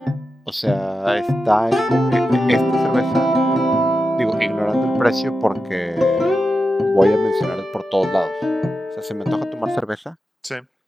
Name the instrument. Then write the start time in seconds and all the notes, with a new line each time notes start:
steel-string acoustic guitar
0.07 D3
0.67 D3
1.07 F4
1.28 D3
1.71 F4 A4
1.89 C3 F4 A4
2.12 F4 A4
2.29 B2 D4 G4
2.50 A2 E3 G3 C4 E4 G4
2.73 E4 G4
2.94 C4 E4
3.11 A2 C4 E4
3.35 C4 E4
3.51 G3
3.56 E4
3.72 A2
4.32 A2 G3
4.73 C4
4.95 A2
5.55 A2
5.97 E4
6.01 C5
6.18 A2 G4
6.80 A2
7.02 A4
7.40 F3 D5
8.03 F3 A4
8.42 D#4
8.63 F3
9.26 F3 D#4
9.66 F4